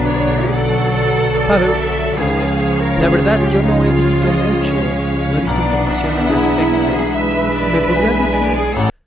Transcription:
Already playing: B1 D3 F#3 B3 D4 F#4 B4 D5
0.07 C#5
0.50 F#3 A4 D5 F#5
0.93 F#5
1.33 F#3 D5
1.76 E5
2.17 C#2 F3 C#4 G#4 C#5 F5
2.81 A#4
3.00 G#3 C#4 F4 G#4
3.22 F4
3.43 G4
3.63 D#4
3.83 F4 C#5 F5
4.25 D#5
4.66 C#4 F5
5.08 F5
5.47 B1 E3 B3 D4 D5 F#5
5.88 E5
6.30 D4 E4 G#4
6.93 G#4
7.12 G#3 B4 E5
7.54 D5
7.94 G#3 E5 G#5
8.35 D5
8.57 G#4
8.76 A1 E3 A3 C#4 A4 C#5 F#5

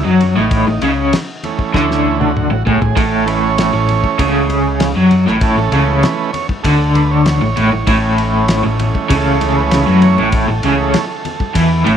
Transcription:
0.04 F#2 F#3 D#4, high conga
0.20 C#4, ride, low conga
0.35 A1 A2 D#4, high conga
0.51 kick, ride
0.67 A1 A2
0.81 C#2 C#3, ride, high conga
1.13 snare, ride
1.43 E3 A3 C#4, ride, low conga
1.58 kick, high conga
1.74 D2 D3 E4, kick, snare, low conga
1.91 snare
2.05 high conga, low conga
2.20 F#4, high tom
2.37 mid tom
2.51 A1 A2, high conga
2.66 A1 A2 G#4, floor tom, low conga
2.81 A1 A2, floor tom, high conga
2.96 A1 A2 A4, kick, ride
3.26 E3 A3 C#4 B4, ride
3.43 C#5
3.58 snare, ride
3.73 A1 A2
3.89 ride, low conga
4.04 kick, high conga
4.19 C#2 C#3 E3 A3 C#4, kick, ride, low conga
4.50 ride, high conga, low conga
4.80 snare, ride
4.96 F#2 F#3, high conga
5.11 ride, low conga
5.26 A1 A2, snare
5.41 E3 A3 C#4 A4, kick, ride
5.58 A1 A2
5.72 C#2 C#3, ride
5.88 B4
6.03 snare, ride
6.33 C#5, ride, low conga
6.49 kick, high conga
6.63 D2 D3 A4, kick, ride, low conga
6.95 B4, ride, high conga, low conga
7.11 C#5
7.26 snare, ride
7.41 A1 A2, high conga
7.57 A1 A2, ride, low conga
7.72 A1 A2, high conga
7.87 A1 A2 E3 A3 C#4, kick, ride
8.18 ride
8.48 snare, ride
8.64 A1 A2
8.79 ride, low conga
8.95 kick, high conga
9.09 C#2 C#3, kick, ride, low conga
9.14 A4
9.41 ride, high conga, low conga
9.58 B4
9.71 snare, ride
9.87 F#2 F#3, high conga
10.02 C#5, ride, low conga
10.18 A1 A2, high conga
10.32 A4, kick, ride
10.48 A1 A2
10.63 C#2 C#3 E3 A3 C#4 G#4, ride, high conga
10.82 A4
10.94 snare, ride
11.25 ride, low conga
11.40 kick, high conga
11.55 E2 E3, kick, ride
11.85 A1 A2 E3 A3 C#4, ride, low conga

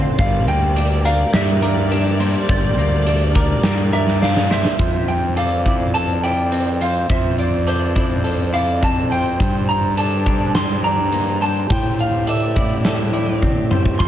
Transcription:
Already playing: D3 A3 C4 D4 F4 A4 C5 F5
0.18 G1 G2 G3 G4 A#4 C5 D5 F5, kick, closed hi-hat
0.47 D2 A#3 G5, closed hi-hat
0.76 D4 D5, closed hi-hat
1.05 A#4 D5 F5, closed hi-hat
1.33 G2 A#3 E5, snare, closed hi-hat
1.62 A#4 D5, closed hi-hat
1.91 D4, closed hi-hat
2.20 A#3 C5, closed hi-hat
2.49 G1 G2 C5 D5, kick, closed hi-hat
2.78 D2 A#3, closed hi-hat
3.06 D4 D5, closed hi-hat
3.35 A#4 D5, kick, closed hi-hat
3.63 G2 A#3, snare, closed hi-hat
3.93 A#4 D5 E5, closed hi-hat
4.08 snare
4.22 D4 F5, snare
4.37 snare
4.50 A#3 C5 E5, snare
4.65 snare
4.79 F2 F3 C4 C5, kick, closed hi-hat
5.08 G5, closed hi-hat
5.37 A4 D5 F5, closed hi-hat
5.65 E4 D5, kick, closed hi-hat
5.94 A4 A5, closed hi-hat
6.23 E4 D5 G5, closed hi-hat
6.52 C4, closed hi-hat
6.81 F3 C5 F5, closed hi-hat
7.09 F2 F3 C5 E5, kick, closed hi-hat
7.38 D5, closed hi-hat
7.67 A4 C5 D5, closed hi-hat
7.96 E4 D5, kick, closed hi-hat
8.24 A4, closed hi-hat
8.53 E4 D5 F5, closed hi-hat
8.81 C4 A5, kick, closed hi-hat
9.10 F3 C5 G5, closed hi-hat
9.39 G2 G3 D4 C5, kick, closed hi-hat
9.69 A#5, closed hi-hat
9.97 A4 D5 A5, closed hi-hat
10.26 D4 D5, kick, closed hi-hat
10.55 C6, snare, closed hi-hat
10.84 D4 D5 A#5, closed hi-hat
11.12 A#3, closed hi-hat
11.41 G3 C5 A5, closed hi-hat
11.70 A2 A3 C4 G4 C5 G5, kick, closed hi-hat
11.99 F5, closed hi-hat
12.27 A4 D5 E5, closed hi-hat
12.56 E4 D5, kick, closed hi-hat
12.85 A4, snare, closed hi-hat
13.13 E4 D5, closed hi-hat
13.42 C4, kick, high tom
13.70 G3 C5, mid tom
13.86 kick
13.99 F2 F3 E4 A4 C5 C6, kick, closed hi-hat

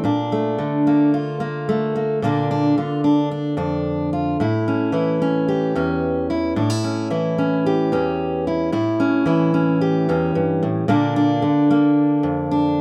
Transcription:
0.04 A#2 D4
0.32 A3
0.58 D3
0.87 A#3
1.14 F4
1.40 A#3
1.69 A3
1.96 A#3
2.22 A#2 D3 A#3 D4
2.51 D4
2.78 D3 F4
3.04 D4
3.31 D4
3.57 F2 D4
4.13 F4
4.40 A2 E4
4.68 C#4
4.92 E3 E4
5.22 C#4
5.48 G4
5.75 E2 C#4
6.30 E4
6.56 A2 D4
6.70 E4
6.84 C#4
7.10 E3 E4
7.38 C#4
7.66 G4
7.92 E2 C#4
8.47 E4
8.72 A2 E4
9.00 C#4
9.26 E3 E4
9.54 C#4
9.81 G4
10.09 E2 C#4
10.35 G2
10.63 A2
10.88 A#2 D3 A#3 D4
11.16 D4
11.42 D3
11.71 A#3
12.23 F2
12.51 D4

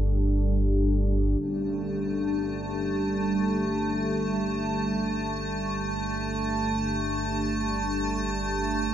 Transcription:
Already playing: G1 G2 G3 D4 G4 A4
1.39 G1 G2 A3 A5
1.43 tam-tam

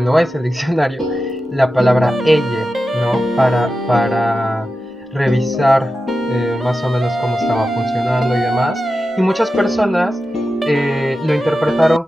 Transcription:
Already playing: C4 D4 F#4 A4 A#4
0.99 C4 D4 F#4 A4 A#4
1.79 G3 A#3 D4 F4 A#4
2.03 C#5 D5
2.20 A#4
2.75 C5
2.88 D5
3.12 G3 A#3 D4 F4 A#4
3.39 G3 C#4 D#4 F4 A#4
3.68 G4
3.92 G#3 C4 D#4 G4 C5
5.26 G#3 C4 D#4 G4 C5
5.54 C5 D#5
5.67 D5 F5
5.80 D#5 G5
5.94 F5 G#5
6.07 A#3 C4 D#4 G4 A#4 C5
6.61 D#5
7.02 F5
7.41 A#3 C4 D#4 G4 A#4
7.55 G5
7.68 F5
8.20 A#3 D4 F#4 A4 C5 F#5
8.76 E5
9.29 D5
9.53 A#3 D4 F#4 A4 C5
10.34 A#3 D4 F4 G4 D5
10.62 D5
10.75 A#4
11.28 C5
11.42 D5
11.67 A#3 D4 F4 G4 C5
11.82 D#5

